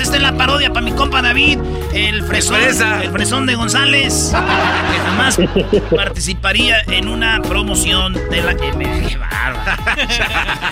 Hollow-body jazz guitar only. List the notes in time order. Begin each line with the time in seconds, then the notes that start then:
0.04 D#3 A#3 C#4 F#4
0.90 D#3 A#3 C#4 F#4
1.47 D#3 A#3 C#4 F#4
2.60 D#3 A#3 C#4 F#4
4.03 D#3 A#3 C#4 F#4
5.17 D#3 A#3 C#4 F#4
6.87 F#3 B3 D#4
7.73 F#3 B3 D#4
8.29 F#3 B3 D#4
9.00 F#3 B3 D#4